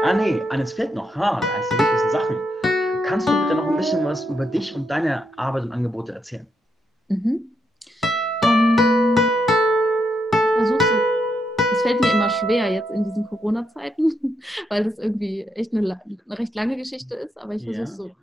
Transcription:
Already playing: A4 B4 D5 E5
1.42 B4
1.71 B4
1.79 A4
2.64 F#4
3.27 D4
3.71 D#4
3.99 E4
8.03 E5
8.42 D5
8.78 B4
9.17 B4
9.48 A4
10.32 A4
10.80 B4
11.59 B4
12.03 E5

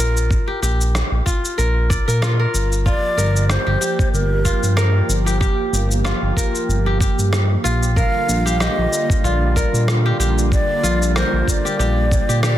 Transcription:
Already playing: F4 G4
0.00 A#1 A#4, cabasa
0.17 cabasa
0.31 kick, cabasa
0.48 G4
0.62 A#1 G4, cabasa
0.81 cabasa
0.95 cross-stick, cabasa
1.11 A#1
1.26 F4, kick, cabasa
1.45 cabasa
1.58 A#1 A#4, cabasa
1.90 D5, kick, cabasa
2.08 A#2 A#4, cabasa
2.22 F4, cross-stick, cabasa
2.39 A#4
2.54 G1, cabasa
2.73 cabasa
2.86 F3 A#3 F4 G4 D5, kick, cabasa
3.17 G1 A#4, cabasa
3.36 cabasa
3.49 C5, cross-stick, cabasa
3.67 G1 G4
3.81 G4, cabasa
3.99 kick, cabasa
4.12 G1 A#4, cabasa
4.45 F4, kick, cabasa
4.63 G2, cabasa
4.77 A#4, cross-stick, cabasa
5.09 G1, cabasa
5.26 G4, cabasa
5.41 G4, kick, cabasa
5.73 G1, cabasa
5.92 cabasa
6.04 F4, cross-stick, cabasa
6.22 G1
6.37 A#4, kick, cabasa
6.55 cabasa
6.69 G1, cabasa
6.86 G4
7.01 G4, kick, cabasa
7.18 G2, cabasa
7.33 cross-stick, cabasa
7.64 A#1 F4, cabasa
7.83 cabasa
7.96 D3 G3 A#3 F4 A#4 F5, kick, cabasa
8.28 A#1, cabasa
8.46 G4, cabasa
8.60 G4 D#5, cross-stick, cabasa
8.78 A#1
8.93 cabasa
9.10 kick, cabasa
9.24 A#1 F4 D5, cabasa
9.56 A#4, kick, cabasa
9.73 A#2, cabasa
9.88 cross-stick, cabasa
10.06 G4
10.19 A#1 G4, cabasa
10.39 cabasa
10.52 D5, kick, cabasa
10.83 A#1 F4, cabasa
11.03 cabasa
11.16 A#4 C5, cross-stick, cabasa
11.33 A#1
11.48 D5, kick, cabasa
11.65 G4, cabasa
11.79 A#1 G4, cabasa
12.12 kick, cabasa
12.29 A#2 G4, cabasa
12.43 G4 D5, cross-stick, cabasa

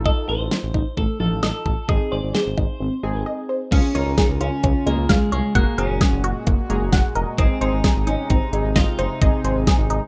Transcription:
Already playing: D#4 F4 A4
0.06 A4 D#5, kick
0.28 A1 A4 C5
0.40 A1
0.51 F4, snare
0.63 A1
0.74 A1 D#4, kick
0.97 A1 A3 A4, kick
1.20 A1 F3 D#4 F4 A4
1.32 A1
1.43 A1 A4 D#5, snare
1.66 A1 A4, kick
1.89 G#1 C4 D#4 G#4 D#5, kick
2.12 G#1 C5 D5
2.23 G#1
2.35 G#4 C5, snare
2.46 G#1
2.58 G#1 D#4, kick
2.80 G#1 C4
3.03 G#1 G#3 C4 D#4 G#4
3.15 G#1
3.26 D#5
3.49 C5
3.72 C#2 C#3 G#3 C#4 F4 G#4 F5, kick, closed hi-hat, crash
3.95 C#2 C#4 D#4 F4 A#4 C#5, closed hi-hat
4.06 C#2
4.18 G#4, kick, snare, closed hi-hat
4.29 C#2
4.41 C#2 C#4 F4, closed hi-hat
4.63 C#2 C#4, kick, closed hi-hat
4.86 C#2 G#3 A#3 C#4 F4 G#4, closed hi-hat
4.98 C#2
5.09 C#2 G#3 F5, kick, snare, closed hi-hat
5.32 C2 G#3 C#5, closed hi-hat
5.55 F#1 A#2 A#3 F#4 G#4 F#5, kick, closed hi-hat
5.78 F#1 A#3 C#4 F#4 G#4 A#4, closed hi-hat
5.90 F#1
6.01 G#4, kick, snare, closed hi-hat
6.12 F#1
6.24 F#1 F#4, closed hi-hat
6.47 F#1 A#3, kick, closed hi-hat
6.70 F#1 G#3 A#3 F#4 G#4 A#5, closed hi-hat
6.81 F#1
6.93 F#1 F#5, kick, snare, closed hi-hat
7.15 F1 A#4 D#5, closed hi-hat
7.38 G#1 C3 C4 D#4 G#4 D#5, kick, closed hi-hat
7.61 G#1 C4 D#4 G#4 C5, closed hi-hat
7.73 G#1
7.84 G#4, kick, snare, closed hi-hat
7.96 G#1
8.07 G#1 C#4 D#4, closed hi-hat
8.30 G#1 C4 D#4, kick, closed hi-hat
8.53 G#1 G#3 C4 D#4 G#4, closed hi-hat
8.64 G#1
8.76 G#1 F4 D#5, kick, snare, closed hi-hat
8.99 F#1 D#4 C5, closed hi-hat
9.22 G#1 C4 D#4 G#4 D#5, kick, closed hi-hat
9.44 G#1 C4 D#4 G#4 C5, closed hi-hat
9.56 G#1
9.67 G#4, kick, snare, closed hi-hat
9.79 G#1
9.90 G#1 D#4, closed hi-hat

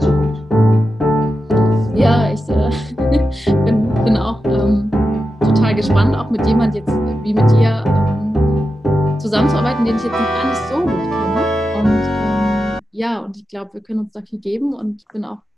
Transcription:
0.02 D2 D3 G3 A3 D4 A4
0.51 A1 A2 G3 A3 D4 A4
1.00 D2 D3 F#3 A3 D4 A4
1.50 A1 A2 F#3 A3 D4 A4
1.82 E1 E2
1.87 F1 F2
1.94 F#1 F#2
1.99 G1 G2 D3 A3 B3 G4
2.49 D2 D3 A3 B3 G4
2.98 C2 C3 E3 G3 C4 G4
3.47 G1 G2 E3 G3 C4 G4
3.78 A1
3.84 A#1
3.90 B1
3.96 C2 C3 E3 A3 C4 G4
4.44 C2 C3 E3 A3 C4 G4
4.92 D2 D3 G3 A3 G4
5.41 A1 A2 D3 G3 A3 G4
5.72 E1 E2
5.78 F1 F2
5.83 F#1 F#2
5.89 G1 G2 D3 G3 B3 G4
6.38 D2 D3 G3 B3 G4
6.87 D2 D3 A3 B3 F#4
7.36 A1 A2 D3 A3 B3 F#4
7.85 G1 G2 D3 G3 B3 G4
8.35 D2 D3 G3 B3 G4
8.85 G1 G2 D3 G3 B3 G4
9.35 D2 D3 G3 B3 D4 G4 B4
9.83 E2 E3 G3 B3 F#4 G4 F#5
9.88 D5
10.12 G4 B4 E5
10.62 D5
10.83 E2 C#3 E3 A3 E4 A4 C#5
10.98 E5
11.11 D5
11.36 A4 C#5 E5
11.81 F#1 F#2 C#3 F#3 A#3 F#4 A#4 C#5 F#5

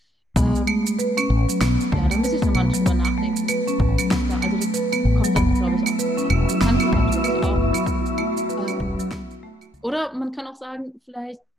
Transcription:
0.36 B1 B3, kick, shaker
0.55 shaker
0.67 A3, claves
0.87 shaker
0.99 B4, shaker
1.17 C#4, claves, shaker
1.30 A1
1.49 F#3, shaker
1.61 B1 B3, snare, claves, shaker
1.80 shaker
1.92 D2 A3, kick
2.11 claves, shaker
2.24 B4, shaker
2.42 B3, kick, shaker
2.55 B1, claves
2.74 F#3, shaker
2.86 B3, kick, shaker
3.05 claves, shaker
3.18 A3
3.36 shaker
3.48 B4, claves, shaker
3.67 C#4, shaker
3.80 A1, kick
3.98 F#3, claves, shaker
4.11 B3, kick, snare, shaker
4.30 shaker
4.42 A3, claves
4.61 shaker
4.74 B4, shaker
4.92 B3, claves, shaker
5.05 A1
5.24 F#3, shaker
5.36 F#1 A3 B3 E4 F#4 E5, kick, claves, shaker
5.55 shaker
5.68 A3
5.86 claves, shaker
5.99 B4, shaker
6.17 C#4, shaker
6.30 E1, claves
6.49 F#3, shaker
6.61 F#1 B3, snare, shaker
6.80 claves, shaker
6.93 A1 A3, kick
7.12 shaker
7.24 B4, claves, shaker
7.43 B3, kick, shaker
7.56 F#1
7.74 F#3, claves, shaker
7.86 B3, kick, shaker
8.06 shaker
8.18 A3, claves
8.37 shaker
8.49 B4, shaker
8.68 C#4, claves, shaker
8.80 E1, kick
8.99 F#3, shaker
9.11 B3, kick, snare, claves, shaker
9.31 shaker
9.43 A3
9.61 F#4, claves, shaker
9.74 C#2 F#3, shaker
9.93 E4, shaker
10.05 C#2, claves
10.24 B3, shaker

